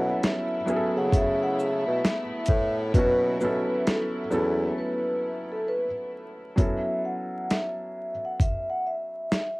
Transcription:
Already playing: B2 F#3 A3 B3 C#4 E4 A4 F#5
0.23 E5, snare, closed hi-hat
0.66 F#3 B3 C#4 E4, shaker
0.70 G#4
0.76 A4
0.97 C#3 F#5
1.12 E5, kick, closed hi-hat
1.43 F#5
1.59 E5, shaker
1.87 B2
2.05 snare, closed hi-hat
2.46 A2, kick, closed hi-hat, shaker
2.94 B2 F#3 B3 C#4 E4 B4, kick, closed hi-hat
2.99 F#4
3.40 B2 F#3 B3 C#4 E4, shaker
3.44 A4
3.87 A4, snare, closed hi-hat
4.30 E2 F#3 B3 C#4 E4 A4, shaker
4.78 B4
5.52 A4
5.68 B4
6.56 F#3 B3 C#4 E4 E5, kick, closed hi-hat
6.60 A4
7.05 F#5
7.50 E5, snare, closed hi-hat
8.25 F#5
8.40 E5, kick, closed hi-hat
8.70 F#5
8.87 E5
9.32 snare, closed hi-hat

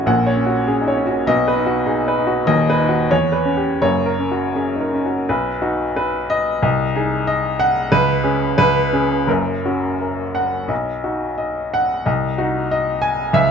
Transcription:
Already playing: A1 A2 C#4 D#4 F#4 G#4 C#5 F#5
0.06 A#1 A#2 F#5
0.27 C#5
0.36 C#4
0.46 F#4
0.67 C#4 G#4
0.81 D#4
0.88 C#5
0.97 C#4
1.07 F#4
1.27 B1 B2 D#5
1.48 B4
1.56 D#4
1.66 F#4
1.86 D#4 G#4
2.08 B4
2.19 D#4
2.27 F#4
2.46 D#1 D#2 D#5
2.70 B4
2.80 D#4
2.89 F#4
3.11 E2 C#5
3.32 B4
3.45 C#4
3.57 G4
3.81 F#1 F#2 C#5
4.06 A#4
4.19 C#4
4.31 F#4
4.55 C#4 G#4
4.75 D#4
4.80 A#4
4.93 C#4
5.06 F#4
5.29 B1 B4
5.62 D#4 F#4
5.96 B4
6.30 D#5
6.62 C2 D#5
6.96 D#4 G#4
7.27 D#5
7.60 F#5
7.92 C#2 B4
8.23 C#4 G#4
8.58 C#2 B4
8.93 C#4 G#4
9.27 F#1 F#2 A#4
9.65 C#4 F#4
10.01 A#4
10.35 F#5
10.68 B1 D#5
11.04 D#4 F#4
11.38 D#5
11.74 F#5
12.06 C2 D#5
12.38 D#4 F#4
12.71 D#5
13.02 G#5
13.33 C#2 E5

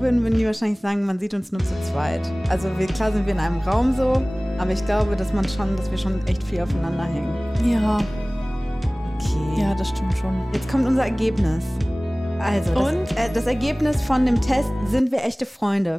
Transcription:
Already playing: B1 B2 E3 F#3 A3 C#4 E4 G#4 E5
0.32 kick, snare
1.54 F#3 B3
1.59 E2 E3 F#3 B3 F#4 G#4 F#5 D#6 E6, kick, closed hi-hat, crash
1.65 F#4 E5
1.72 G#4
1.82 D#4
2.03 G#3
2.24 D#4
2.44 D#2 G#3, kick, closed hi-hat
2.49 F#5
2.66 D#4
2.87 G#1 E3, snare, closed hi-hat
3.09 D#4
3.30 G#3 G#5
3.52 D#4
3.72 F#1 G#3 F#5, kick, closed hi-hat
3.94 D#4
4.10 G#3 C4
4.15 G#1 G#2 C3 C4 E4 F#4 E5 C6, kick, closed hi-hat
4.21 C5
4.37 C4
4.58 F#3
4.80 C4
5.00 F#3 E5, kick, closed hi-hat
5.22 C4
5.43 G#2 C5, snare, closed hi-hat
5.65 C4
5.86 F#3
6.08 C4
6.27 F#3, kick, closed hi-hat
6.49 C4
6.66 G#3 C#4
6.70 C#2 C#3 G#3 B3 E4 B4 E5 C#6 D#6, kick, closed hi-hat
6.77 B4
6.92 B3
7.12 E3
7.34 B3
7.55 B1 E3 D#5, kick, closed hi-hat
7.77 B3
7.98 E1 C#3, snare, closed hi-hat
8.19 B3
8.41 E3 F#5
8.62 B3
8.82 A1 E3 G#5, kick, closed hi-hat
9.04 B3
9.21 F#3 A3 C#4 E4 A4
9.25 B1 B2 E4 F#4 A4 A5, kick, closed hi-hat
9.32 A4
9.48 E4
9.69 A3
9.90 E4
10.10 A3, kick, closed hi-hat
10.32 E4
10.53 B2, snare, closed hi-hat
10.75 E4
10.96 A3
11.17 E4
11.37 A3, kick, closed hi-hat
11.60 E4
11.77 E3 G#3 B3 G#4, kick, closed hi-hat
11.81 E2 F#3 F#4 G#4 E5 F#5 D#6
11.87 B4
12.03 D#4
12.24 G#3
12.46 D#4
12.66 D#2 G#3 D#5, kick, closed hi-hat
12.89 D#4
13.09 G#1 E3, snare, closed hi-hat
13.31 D#4
13.53 G#3 F#5
13.75 D#4
13.93 F#1 G#3 G#5, kick, closed hi-hat
14.16 D#4
14.31 G#3 C4
14.36 G#1 G#2 C3 E4 F#4 B4 G#5 B5, kick, closed hi-hat
14.43 B4
14.59 C4
14.80 F#3

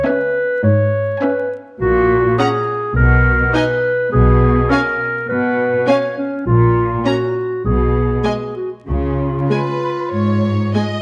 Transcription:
0.06 C#4 B4 E5 G#5
0.64 G#2 C#5
1.21 C#4 B4 E5 G#5
1.80 A#1 A#2 F#4
2.38 C#4 G#4 F#5 A#5
2.96 B1 B2 A#4
3.54 D#4 B4 D#5 G#5
4.12 B1 B2 G#4
4.70 C#4 A#4 F5 G#5
5.29 B2 B4
5.88 C#4 C#5 F5 G#5
6.17 C#4
6.47 A#1 A#2 F4
7.06 C#4 F#4 C#5 A#5
7.65 B1 B2 G#4
8.24 G#3 D#5 G#5
8.56 F#4
8.87 C#2 C#3 F4
9.50 G#3 B4 G#5
10.13 G#2 C#5
10.75 G#3 D#5 G#5

